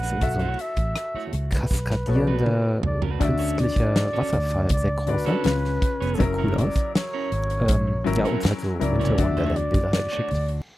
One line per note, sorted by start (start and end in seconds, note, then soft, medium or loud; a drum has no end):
0.00 0.17 A#1 medium
0.00 0.23 B3 medium
0.00 0.20 D4 soft
0.00 0.21 F#4 medium
0.00 0.20 F#4 soft
0.00 0.22 A4 medium
0.00 0.19 B4 soft
0.00 0.23 D5 medium
0.00 0.63 F#5 loud
0.00 closed hi-hat soft
0.04 0.20 A3 soft
0.21 0.54 B1 medium
0.21 1.29 F#4 medium
0.21 1.29 A4 medium
0.21 1.30 E5 medium
0.21 muted clean electric guitar stroke soft
0.21 kick medium
0.21 closed hi-hat medium
0.39 0.58 A3 medium
0.39 0.58 E4 medium
0.39 0.58 F#4 medium
0.39 0.58 C#5 medium
0.39 closed hi-hat soft
0.59 1.27 E5 medium
0.59 muted clean electric guitar stroke soft
0.59 closed hi-hat medium
0.77 0.93 A1 medium
0.77 muted clean electric guitar stroke soft
0.77 kick medium
0.77 closed hi-hat medium
0.96 muted clean electric guitar stroke soft
0.96 cross-stick loud
0.96 closed hi-hat medium
1.14 1.33 A3 soft
1.14 1.33 E4 medium
1.14 1.33 F#4 medium
1.14 1.33 C#5 medium
1.14 muted fingered electric bass stroke soft
1.33 1.66 C#2 medium
1.33 muted clean electric guitar stroke soft
1.33 closed hi-hat medium
1.51 2.80 B4 medium
1.51 muted clean electric guitar stroke soft
1.51 kick medium
1.51 closed hi-hat soft
1.71 2.04 B1 medium
1.71 muted clean electric guitar stroke soft
1.71 kick medium
1.71 snare medium
1.90 muted clean electric guitar stroke soft
1.90 snare soft
2.07 2.41 B1 medium
2.07 2.89 B3 medium
2.07 2.89 F#4 medium
2.07 2.89 A4 medium
2.07 2.15 C#5 medium
2.15 2.93 D5 medium
2.27 2.45 A3 medium
2.27 2.45 D4 medium
2.27 2.46 F#4 medium
2.27 2.46 B4 medium
2.27 high tom medium
2.46 muted clean electric guitar stroke soft
2.46 mid tom medium
2.64 muted clean electric guitar stroke soft
2.83 3.16 C#2 medium
2.83 3.01 D5 medium
2.83 floor tom medium
3.02 3.20 A3 soft
3.02 3.20 D4 soft
3.02 3.19 F#4 medium
3.02 3.21 B4 medium
3.02 floor tom medium
3.19 3.70 D2 loud
3.19 4.28 D3 medium
3.19 4.28 D4 medium
3.19 4.28 F#4 medium
3.19 4.28 D5 medium
3.19 3.61 E5 loud
3.19 muted clean electric guitar stroke soft
3.19 kick medium
3.19 closed hi-hat medium
3.39 3.57 C#4 medium
3.39 3.57 F#4 medium
3.39 3.57 A4 medium
3.39 3.57 C#5 medium
3.58 4.71 D5 loud
3.58 muted clean electric guitar stroke soft
3.58 closed hi-hat medium
3.76 muted fingered electric bass stroke soft
3.76 muted clean electric guitar stroke soft
3.76 kick medium
3.76 closed hi-hat medium
3.95 muted clean electric guitar stroke soft
3.95 snare loud
3.95 closed hi-hat medium
4.13 4.31 C#4 medium
4.13 4.31 F#4 medium
4.13 4.31 A4 medium
4.13 4.32 C#5 medium
4.32 4.65 D2 medium
4.32 muted clean electric guitar stroke soft
4.32 closed hi-hat medium
4.50 muted clean electric guitar stroke medium
4.50 closed hi-hat soft
4.69 5.08 C#2 medium
4.69 5.12 D5 medium
4.69 muted clean electric guitar stroke soft
4.69 kick loud
4.69 closed hi-hat medium
4.88 muted clean electric guitar stroke soft
5.06 5.24 D2 medium
5.06 5.44 D3 medium
5.06 5.45 D4 medium
5.06 5.45 F#4 medium
5.06 6.16 B4 medium
5.06 5.46 D5 medium
5.06 closed hi-hat medium
5.26 5.44 C#4 medium
5.26 5.44 F#4 medium
5.26 5.45 A4 medium
5.26 5.44 C#5 medium
5.26 closed hi-hat soft
5.44 5.78 C#2 loud
5.44 6.04 C#3 medium
5.44 6.05 C#4 medium
5.44 6.05 F4 medium
5.44 6.05 B4 medium
5.44 muted clean electric guitar stroke soft
5.44 snare medium
5.44 closed hi-hat medium
5.63 muted clean electric guitar stroke soft
5.63 snare soft
5.82 kick loud
5.82 closed hi-hat medium
6.00 6.18 F1 medium
6.00 6.19 B3 medium
6.00 6.20 F4 medium
6.00 6.20 G#4 medium
6.00 6.19 C#5 medium
6.00 closed hi-hat soft
6.15 7.27 C#3 medium
6.15 7.26 F#3 medium
6.15 6.23 A4 medium
6.19 6.69 F#1 loud
6.19 7.27 E4 medium
6.19 7.28 A#4 loud
6.19 6.61 A#4 medium
6.19 muted clean electric guitar stroke soft
6.19 kick medium
6.19 closed hi-hat medium
6.38 6.56 C#4 medium
6.38 6.56 E4 medium
6.38 6.57 A#4 medium
6.38 6.56 C#5 medium
6.57 6.95 D5 medium
6.57 muted clean electric guitar stroke soft
6.57 closed hi-hat medium
6.76 muted fingered electric bass stroke soft
6.76 muted clean electric guitar stroke soft
6.76 kick medium
6.76 closed hi-hat medium
6.95 8.40 C#5 medium
6.95 muted clean electric guitar stroke soft
6.95 snare loud
6.95 closed hi-hat medium
7.13 7.31 C#4 medium
7.13 7.31 E4 medium
7.13 7.31 A#4 medium
7.13 7.31 C#5 medium
7.32 7.65 G#1 medium
7.32 muted clean electric guitar stroke soft
7.32 closed hi-hat medium
7.50 muted clean electric guitar stroke medium
7.50 closed hi-hat soft
7.68 8.02 A#1 medium
7.68 muted clean electric guitar stroke soft
7.68 kick loud
7.68 closed hi-hat loud
7.87 muted clean electric guitar stroke soft
8.04 8.23 G#1 medium
8.04 8.59 F#3 medium
8.04 8.60 C#4 medium
8.04 8.60 E4 medium
8.04 8.61 A#4 loud
8.04 closed hi-hat medium
8.25 8.42 C#4 medium
8.25 8.43 E4 medium
8.25 8.43 A#4 medium
8.25 8.43 C#5 medium
8.25 closed hi-hat soft
8.43 muted clean electric guitar stroke soft
8.43 snare loud
8.43 closed hi-hat medium
8.62 muted clean electric guitar stroke soft
8.62 snare soft
8.79 9.14 C#2 medium
8.79 9.07 F#3 medium
8.79 9.08 C#4 medium
8.79 9.08 E4 medium
8.79 9.08 A#4 medium
8.79 9.21 D5 medium
8.79 closed hi-hat medium
9.00 9.18 C#4 medium
9.00 9.19 E4 medium
9.00 9.18 A#4 medium
9.00 9.18 C#5 medium
9.00 closed hi-hat soft
9.17 9.68 D2 medium
9.17 10.26 D3 medium
9.17 10.26 D4 medium
9.17 10.26 F#4 medium
9.17 10.27 D5 loud
9.17 9.58 E5 medium
9.17 kick medium
9.17 closed hi-hat medium
9.37 9.54 A3 medium
9.37 9.55 D4 medium
9.37 9.55 F#4 medium
9.37 9.55 C#5 medium
9.37 closed hi-hat soft
9.55 10.62 D5 medium
9.55 muted clean electric guitar stroke soft
9.55 closed hi-hat medium
9.74 muted clean electric guitar stroke soft
9.74 muted fingered electric bass stroke soft
9.74 kick medium
9.74 closed hi-hat medium
9.93 muted clean electric guitar stroke soft
9.93 snare loud
9.93 closed hi-hat medium
10.12 10.30 A3 medium
10.12 10.30 D4 medium
10.12 10.30 F#4 medium
10.12 10.30 C#5 medium
10.31 10.62 D2 medium
10.31 muted clean electric guitar stroke soft
10.31 open hi-hat medium
10.48 muted clean electric guitar stroke soft
10.48 closed hi-hat medium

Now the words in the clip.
ist irgendwie so ein, so ein kaskadierender künstlicher Wasserfall, ein sehr großer. Sieht sehr cool aus. Ähm, ja, und halt so Winter Wonderland Bilder hat er geschickt.